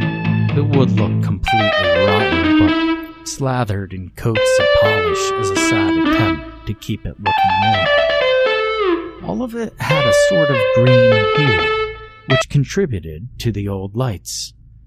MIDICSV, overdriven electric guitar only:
0, 0, Header, 1, 2, 480
1, 0, Start_track
1, 0, Key_signature, 0, "minor"
1, 0, Tempo, 481541
1, 1218, Time_signature, 4, 2, 24, 8
1, 12376, End_track
2, 0, Start_track
2, 0, Title_t, "Overdriven electric guitar"
2, 0, Program_c, 0, 29
2, 15, Note_on_c, 0, 45, 69
2, 23, Note_on_c, 0, 52, 73
2, 232, Note_off_c, 0, 45, 0
2, 237, Note_off_c, 0, 52, 0
2, 248, Note_on_c, 0, 45, 71
2, 253, Note_on_c, 0, 52, 80
2, 469, Note_off_c, 0, 45, 0
2, 471, Note_off_c, 0, 52, 0
2, 488, Note_on_c, 0, 45, 68
2, 488, Note_on_c, 0, 52, 79
2, 709, Note_off_c, 0, 45, 0
2, 709, Note_off_c, 0, 52, 0
2, 731, Note_on_c, 0, 45, 73
2, 734, Note_on_c, 0, 54, 82
2, 951, Note_off_c, 0, 45, 0
2, 952, Note_off_c, 0, 54, 0
2, 972, Note_on_c, 0, 45, 71
2, 979, Note_on_c, 0, 52, 81
2, 1191, Note_off_c, 0, 45, 0
2, 1194, Note_off_c, 0, 52, 0
2, 12376, End_track
0, 0, End_of_file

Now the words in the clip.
The wood looked completely rotten, but slathered in coats of polish as a sad attempt to keep it looking new. All of it had a sort of green hue, which contributed to the old lights.